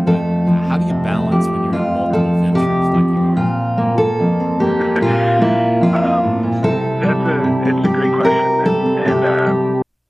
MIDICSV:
0, 0, Header, 1, 2, 480
1, 0, Start_track
1, 0, Key_signature, -1, "major"
1, 0, Tempo, 828729
1, 27, Time_signature, 4, 2, 24, 8
1, 2906, Tempo, 811908
1, 5748, End_track
2, 0, Start_track
2, 0, Title_t, "Steel-string acoustic guitar"
2, 0, Program_c, 0, 25
2, 37, Note_on_c, 0, 41, 60
2, 40, Note_on_c, 0, 53, 36
2, 41, Note_on_c, 0, 69, 77
2, 43, Note_on_c, 0, 57, 38
2, 49, Note_on_c, 0, 60, 37
2, 268, Note_off_c, 0, 53, 0
2, 271, Note_on_c, 0, 53, 53
2, 396, Note_off_c, 0, 60, 0
2, 398, Note_on_c, 0, 60, 35
2, 520, Note_on_c, 0, 48, 50
2, 636, Note_off_c, 0, 57, 0
2, 643, Note_on_c, 0, 57, 38
2, 757, Note_off_c, 0, 48, 0
2, 758, Note_off_c, 0, 53, 0
2, 760, Note_off_c, 0, 69, 0
2, 761, Note_on_c, 0, 53, 53
2, 764, Note_on_c, 0, 67, 67
2, 992, Note_off_c, 0, 41, 0
2, 999, Note_off_c, 0, 67, 0
2, 999, Note_on_c, 0, 41, 66
2, 1001, Note_on_c, 0, 65, 73
2, 1227, Note_off_c, 0, 53, 0
2, 1233, Note_off_c, 0, 65, 0
2, 1234, Note_on_c, 0, 53, 51
2, 1235, Note_on_c, 0, 69, 76
2, 1474, Note_off_c, 0, 69, 0
2, 1476, Note_on_c, 0, 48, 61
2, 1477, Note_on_c, 0, 67, 82
2, 1695, Note_off_c, 0, 53, 0
2, 1702, Note_on_c, 0, 53, 60
2, 1714, Note_off_c, 0, 48, 0
2, 1832, Note_off_c, 0, 60, 0
2, 1834, Note_on_c, 0, 60, 38
2, 1917, Note_off_c, 0, 53, 0
2, 1928, Note_off_c, 0, 57, 0
2, 1948, Note_off_c, 0, 67, 0
2, 1948, Note_on_c, 0, 46, 58
2, 1950, Note_on_c, 0, 65, 80
2, 1954, Note_off_c, 0, 41, 0
2, 2187, Note_on_c, 0, 58, 60
2, 2302, Note_off_c, 0, 65, 0
2, 2304, Note_on_c, 0, 69, 95
2, 2427, Note_off_c, 0, 46, 0
2, 2430, Note_on_c, 0, 41, 61
2, 2549, Note_off_c, 0, 60, 0
2, 2549, Note_on_c, 0, 60, 37
2, 2663, Note_off_c, 0, 58, 0
2, 2664, Note_on_c, 0, 67, 76
2, 2665, Note_on_c, 0, 58, 55
2, 2783, Note_off_c, 0, 60, 0
2, 2786, Note_on_c, 0, 60, 46
2, 2901, Note_on_c, 0, 46, 65
2, 2903, Note_off_c, 0, 69, 0
2, 2906, Note_off_c, 0, 41, 0
2, 2910, Note_on_c, 0, 65, 88
2, 3133, Note_off_c, 0, 58, 0
2, 3140, Note_off_c, 0, 67, 0
2, 3140, Note_on_c, 0, 58, 62
2, 3143, Note_on_c, 0, 64, 79
2, 3375, Note_on_c, 0, 41, 64
2, 3379, Note_off_c, 0, 65, 0
2, 3384, Note_off_c, 0, 46, 0
2, 3386, Note_on_c, 0, 65, 88
2, 3510, Note_off_c, 0, 60, 0
2, 3513, Note_on_c, 0, 60, 44
2, 3619, Note_off_c, 0, 41, 0
2, 3625, Note_on_c, 0, 45, 64
2, 3741, Note_on_c, 0, 46, 58
2, 3745, Note_off_c, 0, 45, 0
2, 3832, Note_off_c, 0, 58, 0
2, 3858, Note_on_c, 0, 48, 68
2, 3862, Note_off_c, 0, 64, 0
2, 3863, Note_off_c, 0, 46, 0
2, 3863, Note_off_c, 0, 65, 0
2, 3864, Note_on_c, 0, 55, 46
2, 3865, Note_off_c, 0, 60, 0
2, 3865, Note_on_c, 0, 69, 100
2, 3868, Note_on_c, 0, 60, 49
2, 3873, Note_on_c, 0, 64, 46
2, 4095, Note_off_c, 0, 55, 0
2, 4097, Note_on_c, 0, 55, 64
2, 4220, Note_off_c, 0, 64, 0
2, 4228, Note_on_c, 0, 64, 46
2, 4332, Note_off_c, 0, 48, 0
2, 4339, Note_on_c, 0, 48, 61
2, 4460, Note_off_c, 0, 60, 0
2, 4463, Note_on_c, 0, 60, 41
2, 4569, Note_off_c, 0, 55, 0
2, 4571, Note_on_c, 0, 55, 54
2, 4576, Note_off_c, 0, 64, 0
2, 4578, Note_on_c, 0, 67, 77
2, 4692, Note_off_c, 0, 60, 0
2, 4694, Note_on_c, 0, 60, 48
2, 4798, Note_off_c, 0, 48, 0
2, 4806, Note_on_c, 0, 48, 71
2, 4812, Note_off_c, 0, 69, 0
2, 4815, Note_on_c, 0, 70, 100
2, 5046, Note_off_c, 0, 55, 0
2, 5054, Note_on_c, 0, 55, 56
2, 5055, Note_off_c, 0, 70, 0
2, 5057, Note_on_c, 0, 69, 94
2, 5173, Note_off_c, 0, 60, 0
2, 5176, Note_on_c, 0, 60, 42
2, 5285, Note_off_c, 0, 48, 0
2, 5292, Note_on_c, 0, 48, 62
2, 5299, Note_off_c, 0, 67, 0
2, 5306, Note_on_c, 0, 67, 89
2, 5527, Note_off_c, 0, 55, 0
2, 5534, Note_on_c, 0, 55, 58
2, 5748, Note_off_c, 0, 48, 0
2, 5748, Note_off_c, 0, 55, 0
2, 5748, Note_off_c, 0, 60, 0
2, 5748, Note_off_c, 0, 67, 0
2, 5748, Note_off_c, 0, 69, 0
2, 5748, End_track
0, 0, End_of_file